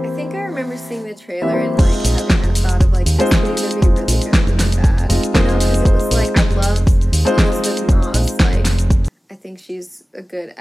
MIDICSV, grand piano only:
0, 0, Header, 1, 2, 480
1, 0, Start_track
1, 0, Key_signature, -4, "minor"
1, 0, Tempo, 508475
1, 1688, Time_signature, 4, 2, 24, 8
1, 8574, End_track
2, 0, Start_track
2, 0, Title_t, "Grand piano"
2, 0, Program_c, 0, 0
2, 0, Note_on_c, 0, 52, 64
2, 0, Note_on_c, 0, 58, 56
2, 0, Note_on_c, 0, 60, 61
2, 0, Note_on_c, 0, 64, 58
2, 0, Note_on_c, 0, 67, 59
2, 0, Note_on_c, 0, 72, 71
2, 936, Note_off_c, 0, 52, 0
2, 939, Note_off_c, 0, 58, 0
2, 940, Note_off_c, 0, 60, 0
2, 941, Note_off_c, 0, 64, 0
2, 943, Note_off_c, 0, 67, 0
2, 945, Note_off_c, 0, 72, 0
2, 1336, Note_on_c, 0, 52, 76
2, 1338, Note_on_c, 0, 58, 67
2, 1339, Note_on_c, 0, 60, 70
2, 1340, Note_on_c, 0, 64, 68
2, 1342, Note_on_c, 0, 67, 68
2, 1346, Note_on_c, 0, 76, 84
2, 1421, Note_off_c, 0, 52, 0
2, 1422, Note_off_c, 0, 58, 0
2, 1422, Note_off_c, 0, 60, 0
2, 1423, Note_off_c, 0, 64, 0
2, 1424, Note_off_c, 0, 67, 0
2, 1426, Note_off_c, 0, 76, 0
2, 1443, Note_on_c, 0, 52, 70
2, 1446, Note_on_c, 0, 60, 67
2, 1447, Note_on_c, 0, 58, 70
2, 1450, Note_on_c, 0, 64, 66
2, 1451, Note_on_c, 0, 67, 67
2, 1453, Note_on_c, 0, 72, 78
2, 1658, Note_off_c, 0, 52, 0
2, 1660, Note_off_c, 0, 58, 0
2, 1660, Note_off_c, 0, 60, 0
2, 1662, Note_off_c, 0, 64, 0
2, 1663, Note_off_c, 0, 67, 0
2, 1664, Note_off_c, 0, 72, 0
2, 1680, Note_on_c, 0, 56, 79
2, 1683, Note_on_c, 0, 60, 73
2, 1689, Note_on_c, 0, 63, 73
2, 1693, Note_on_c, 0, 65, 72
2, 1698, Note_on_c, 0, 72, 87
2, 2981, Note_off_c, 0, 56, 0
2, 2982, Note_off_c, 0, 60, 0
2, 2985, Note_off_c, 0, 63, 0
2, 2988, Note_off_c, 0, 65, 0
2, 2990, Note_off_c, 0, 72, 0
2, 3008, Note_on_c, 0, 56, 97
2, 3013, Note_on_c, 0, 60, 85
2, 3016, Note_on_c, 0, 63, 90
2, 3022, Note_on_c, 0, 65, 88
2, 3026, Note_on_c, 0, 72, 104
2, 3577, Note_off_c, 0, 56, 0
2, 3579, Note_off_c, 0, 60, 0
2, 3581, Note_off_c, 0, 63, 0
2, 3584, Note_off_c, 0, 65, 0
2, 3586, Note_off_c, 0, 72, 0
2, 3600, Note_on_c, 0, 56, 74
2, 3605, Note_on_c, 0, 60, 64
2, 3609, Note_on_c, 0, 63, 63
2, 3614, Note_on_c, 0, 65, 61
2, 3618, Note_on_c, 0, 72, 74
2, 4777, Note_off_c, 0, 56, 0
2, 4780, Note_off_c, 0, 60, 0
2, 4782, Note_off_c, 0, 63, 0
2, 4784, Note_off_c, 0, 65, 0
2, 4786, Note_off_c, 0, 72, 0
2, 4801, Note_on_c, 0, 56, 75
2, 4804, Note_on_c, 0, 60, 69
2, 4804, Note_on_c, 0, 63, 69
2, 4809, Note_on_c, 0, 65, 70
2, 4810, Note_on_c, 0, 75, 82
2, 5018, Note_off_c, 0, 56, 0
2, 5019, Note_off_c, 0, 60, 0
2, 5019, Note_off_c, 0, 63, 0
2, 5022, Note_off_c, 0, 65, 0
2, 5022, Note_off_c, 0, 75, 0
2, 5042, Note_on_c, 0, 56, 100
2, 5043, Note_on_c, 0, 60, 90
2, 5048, Note_on_c, 0, 63, 91
2, 5050, Note_on_c, 0, 65, 92
2, 5050, Note_on_c, 0, 72, 112
2, 5498, Note_off_c, 0, 56, 0
2, 5498, Note_off_c, 0, 60, 0
2, 5501, Note_off_c, 0, 63, 0
2, 5502, Note_off_c, 0, 65, 0
2, 5502, Note_off_c, 0, 72, 0
2, 5520, Note_on_c, 0, 56, 77
2, 5522, Note_on_c, 0, 60, 74
2, 5526, Note_on_c, 0, 63, 72
2, 5533, Note_on_c, 0, 65, 71
2, 5538, Note_on_c, 0, 72, 87
2, 6821, Note_off_c, 0, 56, 0
2, 6822, Note_off_c, 0, 60, 0
2, 6824, Note_off_c, 0, 63, 0
2, 6827, Note_off_c, 0, 65, 0
2, 6830, Note_off_c, 0, 72, 0
2, 6844, Note_on_c, 0, 56, 98
2, 6848, Note_on_c, 0, 60, 90
2, 6852, Note_on_c, 0, 63, 93
2, 6857, Note_on_c, 0, 65, 89
2, 6862, Note_on_c, 0, 72, 109
2, 7415, Note_off_c, 0, 56, 0
2, 7417, Note_off_c, 0, 60, 0
2, 7419, Note_off_c, 0, 63, 0
2, 7421, Note_off_c, 0, 65, 0
2, 7424, Note_off_c, 0, 72, 0
2, 7439, Note_on_c, 0, 56, 69
2, 7445, Note_on_c, 0, 60, 63
2, 7448, Note_on_c, 0, 63, 66
2, 7453, Note_on_c, 0, 65, 65
2, 7456, Note_on_c, 0, 72, 78
2, 8574, Note_off_c, 0, 56, 0
2, 8574, Note_off_c, 0, 60, 0
2, 8574, Note_off_c, 0, 63, 0
2, 8574, Note_off_c, 0, 65, 0
2, 8574, Note_off_c, 0, 72, 0
2, 8574, End_track
0, 0, End_of_file